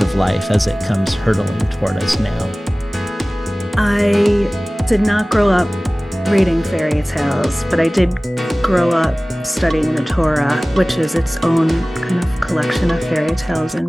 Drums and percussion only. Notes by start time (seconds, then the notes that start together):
0.01 kick, snare, closed hi-hat
0.27 open hi-hat
0.41 closed hi-hat
0.54 kick, closed hi-hat
0.68 open hi-hat
0.80 open hi-hat
0.94 closed hi-hat
1.07 kick, snare, closed hi-hat
1.33 open hi-hat
1.47 closed hi-hat
1.60 kick, closed hi-hat
1.74 closed hi-hat
1.87 open hi-hat
2.01 closed hi-hat
2.13 kick, snare, closed hi-hat
2.40 open hi-hat
2.54 closed hi-hat
2.67 kick, closed hi-hat
2.80 closed hi-hat
2.93 open hi-hat
3.07 closed hi-hat
3.20 kick, snare, closed hi-hat
3.46 open hi-hat
3.60 closed hi-hat
3.73 kick, closed hi-hat
3.86 closed hi-hat
3.99 open hi-hat
4.13 closed hi-hat
4.26 kick, snare, closed hi-hat
4.52 open hi-hat
4.66 closed hi-hat
4.79 kick, closed hi-hat
4.93 open hi-hat
5.05 open hi-hat
5.19 closed hi-hat
5.32 kick, snare, closed hi-hat
5.59 open hi-hat
5.73 closed hi-hat
5.85 kick, closed hi-hat
5.99 closed hi-hat
6.12 open hi-hat
6.26 closed hi-hat
6.38 kick, snare, closed hi-hat
6.65 open hi-hat
6.79 closed hi-hat
6.91 kick, closed hi-hat
7.05 closed hi-hat
7.17 open hi-hat
7.31 closed hi-hat
7.44 kick, snare, closed hi-hat
7.58 closed hi-hat
7.70 open hi-hat
7.85 closed hi-hat
7.97 kick, closed hi-hat
8.11 closed hi-hat
8.24 open hi-hat
8.38 closed hi-hat
8.50 kick, snare, closed hi-hat
8.64 high woodblock
8.77 open hi-hat
8.91 closed hi-hat
9.04 kick, closed hi-hat, high woodblock
9.17 open hi-hat
9.30 open hi-hat
9.44 closed hi-hat
9.57 kick, snare, closed hi-hat
9.70 high woodblock
9.83 open hi-hat
9.97 closed hi-hat
10.10 kick, closed hi-hat
10.24 closed hi-hat
10.36 open hi-hat
10.50 closed hi-hat
10.63 kick, snare, closed hi-hat
10.76 high woodblock
10.89 open hi-hat
11.03 closed hi-hat
11.16 kick, closed hi-hat
11.30 closed hi-hat
11.42 open hi-hat, high woodblock
11.57 closed hi-hat
11.69 kick, snare, closed hi-hat
11.96 open hi-hat
12.09 closed hi-hat
12.22 kick, closed hi-hat
12.36 closed hi-hat
12.48 open hi-hat
12.63 closed hi-hat
12.75 kick, snare, closed hi-hat
12.89 high woodblock
13.02 open hi-hat
13.16 closed hi-hat
13.29 kick, closed hi-hat, high woodblock
13.42 open hi-hat
13.55 open hi-hat
13.70 closed hi-hat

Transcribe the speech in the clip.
of life as it comes hurtling toward us now. I did not grow up reading fairy tales, but I did grow up studying the Torah, which is its own kind of collection of fairy tales in